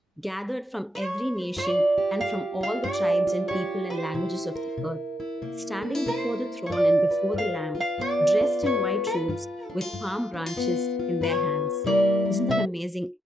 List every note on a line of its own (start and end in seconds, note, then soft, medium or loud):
0.95 1.44 C#5 medium
1.44 1.58 B4 medium
1.57 2.16 G2 medium
1.57 2.60 F4 medium
1.57 2.20 D5 medium
1.98 3.51 G4 medium
2.21 2.80 G2 medium
2.21 2.59 F5 loud
2.61 3.25 F4 medium
2.61 2.86 F5 loud
2.84 3.44 G2 medium
2.84 4.10 D4 medium
2.84 3.48 D5 medium
3.27 4.11 F4 medium
3.48 4.09 G2 medium
3.48 4.55 G4 medium
3.48 3.86 C#5 medium
3.90 4.74 C5 medium
4.14 4.73 C3 medium
4.14 5.19 E4 medium
4.56 6.05 A#4 medium
4.78 5.37 C3 medium
5.20 5.82 E4 medium
5.42 6.01 C3 medium
5.42 6.70 A#3 medium
5.83 5.95 D4 medium
5.95 6.70 E4 soft
6.06 6.66 C3 medium
6.06 6.68 A#4 medium
6.06 6.66 C5 medium
6.66 7.30 G2 medium
6.66 6.71 C#5 medium
6.71 7.74 F4 medium
6.71 7.37 D5 medium
7.11 8.62 B4 medium
7.34 7.94 G2 medium
7.38 7.78 F5 medium
7.75 8.39 F4 medium
7.80 8.02 F5 medium
7.98 8.58 G2 medium
7.98 9.25 B3 medium
7.98 8.66 D5 loud
8.41 9.25 F4 medium
8.63 9.23 G2 medium
8.63 9.25 B4 medium
8.63 9.03 C#5 medium
9.07 9.65 B4 medium
9.28 9.88 G2 medium
9.28 9.69 F4 medium
9.65 9.89 A4 medium
9.70 9.81 D4 medium
9.81 10.33 F4 medium
9.93 10.52 G2 medium
10.34 10.46 D4 medium
10.46 10.98 F4 medium
10.56 11.16 G2 medium
10.56 11.83 B3 medium
10.99 11.83 F4 medium
11.21 11.81 G2 medium
11.21 11.83 B4 medium
11.21 11.82 C#5 medium
11.84 12.45 C3 medium
11.84 12.66 G3 medium
11.84 12.66 A#3 medium
11.84 12.66 E4 medium
11.84 12.25 A#4 medium
11.84 12.50 D5 medium
12.26 12.66 A#4 medium
12.50 12.66 C3 medium
12.50 12.66 E5 loud